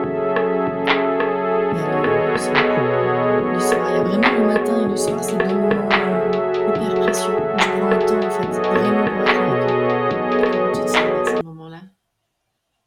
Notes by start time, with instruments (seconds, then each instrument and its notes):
Already playing: analog synth pad F#3 C#4 G#4 A4 E5
0.04 808-style bass F#1, kick
0.36 cross-stick
0.67 808-style bass F#1, kick
0.89 clap
1.20 cross-stick
1.72 808-style bass B1, analog synth pad B3 F#4 C#5 D#5, kick
2.03 808-style bass B2, cross-stick
2.19 808-style bass B1
2.35 808-style bass B1, kick, cross-stick
2.56 clap
2.77 808-style bass B2
3.40 808-style bass B1, kick
3.72 cross-stick
4.03 808-style bass B1, kick
4.24 clap
4.56 cross-stick
4.87 808-style bass B1, kick
5.07 808-style bass F#1, analog synth pad F#3 A4 E5, kick, closed hi-hat
5.28 closed hi-hat
5.40 cross-stick
5.49 closed hi-hat
5.71 808-style bass F#1, kick, cross-stick
5.91 clap, closed hi-hat
6.12 808-style bass F#1
6.33 closed hi-hat
6.54 closed hi-hat
6.75 808-style bass F#1, kick, closed hi-hat
6.96 closed hi-hat
7.08 cross-stick
7.17 closed hi-hat
7.38 808-style bass F#1, kick
7.59 clap, closed hi-hat
7.91 cross-stick
8.01 closed hi-hat
8.22 closed hi-hat
8.43 808-style bass B1, analog synth pad B3 G#4 C#5 D#5, kick, closed hi-hat
8.64 closed hi-hat
8.74 808-style bass B2, cross-stick
8.85 closed hi-hat
8.90 808-style bass B1
9.06 808-style bass B1, kick, cross-stick
9.27 clap, closed hi-hat
9.48 808-style bass B2
9.69 closed hi-hat
9.90 closed hi-hat
10.11 808-style bass B1, kick, closed hi-hat
10.32 closed hi-hat
10.39 closed hi-hat
10.43 cross-stick, closed hi-hat
10.53 closed hi-hat
10.74 808-style bass B1, kick
10.94 clap, closed hi-hat
11.27 cross-stick
11.36 closed hi-hat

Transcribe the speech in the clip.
Bah le, le soir. Mhm, Le soir. Il y a vraiment le matin et le soir, c'est deux moments euh, hyper précieux où je prends un temps en fait, vraiment pour être avec eux. Comment tu te sens avec ces moments-là?